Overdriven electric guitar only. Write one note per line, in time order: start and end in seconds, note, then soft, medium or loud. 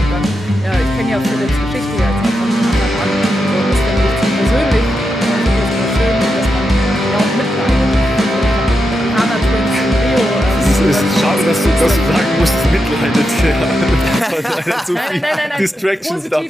0.00 0.23 D3 medium
0.24 0.44 G2 medium
0.49 0.69 G2 medium
0.73 1.47 C3 loud
1.49 1.97 D3 medium
1.98 2.22 G2 loud
2.23 2.72 A#2 loud
2.72 3.22 G2 loud
2.72 3.22 D3 loud
2.72 2.99 G3 loud
2.72 2.98 B3 loud
2.72 2.96 D4 loud
2.97 3.23 G3 medium
2.97 3.23 B3 medium
2.97 3.24 D4 medium
3.23 3.71 G2 medium
3.23 3.71 D3 medium
3.23 3.71 G3 medium
3.23 3.71 B3 loud
3.23 3.72 D4 loud
3.72 4.21 C3 loud
3.72 3.99 G3 loud
3.72 3.98 C4 loud
3.72 3.96 E4 loud
3.97 4.23 G3 medium
3.97 4.23 C4 medium
3.97 4.24 E4 medium
4.22 4.70 C3 medium
4.22 4.48 G3 medium
4.22 4.46 C4 medium
4.22 4.45 E4 medium
4.46 4.71 G3 soft
4.46 4.70 C4 medium
4.46 4.70 E4 medium
4.70 5.20 A#2 medium
4.70 5.20 D3 loud
4.70 4.98 F3 loud
4.70 4.96 A#3 loud
4.70 4.94 D4 loud
4.96 5.21 F3 medium
4.96 5.21 A#3 medium
4.96 5.22 D4 medium
5.21 5.44 A#2 medium
5.21 5.44 D3 medium
5.21 5.45 F3 medium
5.21 5.45 A#3 medium
5.21 5.44 D4 loud
5.45 6.18 C3 medium
5.45 5.96 G3 medium
5.45 5.94 C4 medium
5.45 5.94 E4 medium
5.95 6.19 G3 medium
5.95 6.20 C4 medium
5.95 6.20 E4 medium
6.19 6.67 C3 medium
6.19 6.45 G3 medium
6.19 6.44 C4 loud
6.19 6.42 E4 medium
6.43 6.68 G3 medium
6.43 6.68 C4 medium
6.43 6.67 E4 medium
6.69 7.16 G2 loud
6.69 7.17 D3 loud
6.69 6.94 G3 loud
6.69 6.93 B3 loud
6.69 6.91 D4 loud
6.92 7.18 G3 medium
6.92 7.19 B3 medium
6.92 7.18 D4 medium
7.17 7.66 G2 medium
7.17 7.67 D3 medium
7.17 7.67 G3 loud
7.17 7.67 B3 loud
7.17 7.67 D4 loud
7.67 8.17 C3 medium
7.67 7.96 G3 loud
7.67 7.94 C4 loud
7.67 7.93 E4 loud
7.94 8.17 G3 medium
7.94 8.19 C4 medium
7.94 8.19 E4 medium
8.18 8.66 C3 medium
8.18 8.43 G3 medium
8.18 8.42 C4 medium
8.18 8.41 E4 medium
8.42 8.67 G3 medium
8.42 8.67 C4 medium
8.42 8.66 E4 medium
8.67 9.15 A#2 loud
8.67 9.16 D3 loud
8.67 8.93 F3 loud
8.67 8.91 A#3 loud
8.67 8.90 F4 loud
8.92 9.17 F3 medium
8.92 9.17 A#3 medium
8.92 9.18 F4 medium
9.16 9.40 A#2 loud
9.16 9.41 D3 loud
9.16 9.41 F3 loud
9.16 9.41 A#3 medium
9.16 9.42 F4 medium
9.42 10.14 C3 medium
9.42 9.93 G3 medium
9.42 9.92 C4 medium
9.42 9.91 E4 medium
9.92 10.16 G3 medium
9.92 10.17 C4 medium
9.92 10.17 E4 medium
10.16 10.64 C3 medium
10.16 10.43 G3 medium
10.16 10.42 C4 medium
10.16 10.40 E4 medium
10.41 10.66 G3 soft
10.41 10.66 C4 medium
10.41 10.65 E4 medium
10.65 11.13 G2 loud
10.65 11.14 D3 loud
10.65 10.92 G3 loud
10.65 10.91 B3 loud
10.65 10.89 D4 loud
10.91 11.15 G3 medium
10.91 11.15 B3 medium
10.91 11.16 D4 medium
11.14 11.63 G2 medium
11.14 11.64 D3 medium
11.14 11.64 G3 loud
11.14 11.64 B3 loud
11.14 11.65 D4 loud
11.65 12.13 C3 loud
11.65 11.90 G3 loud
11.65 11.89 C4 loud
11.65 11.87 E4 loud
11.89 12.14 G3 medium
11.89 12.15 C4 medium
11.89 12.16 E4 medium
12.14 12.63 C3 medium
12.14 12.41 G3 medium
12.14 12.39 C4 medium
12.14 12.37 E4 medium
12.38 12.64 G3 medium
12.38 12.63 C4 medium
12.38 12.63 E4 medium
12.64 13.12 A#2 loud
12.64 13.13 D3 loud
12.64 12.90 F3 loud
12.64 12.88 A#3 loud
12.64 12.87 F4 loud
12.89 13.13 F3 medium
12.89 13.14 A#3 medium
12.89 13.15 F4 medium
13.13 13.37 A#2 medium
13.13 13.38 D3 medium
13.13 13.38 F3 loud
13.13 13.38 A#3 loud
13.13 13.37 F4 loud
13.37 14.10 C3 medium
13.37 13.90 G3 medium
13.37 13.89 C4 medium
13.37 13.87 E4 loud
13.89 14.12 G3 medium
13.89 14.13 C4 medium
13.89 14.14 E4 medium
14.11 14.21 C3 medium
14.11 14.21 G3 medium
14.11 14.21 C4 medium
14.11 14.21 E4 medium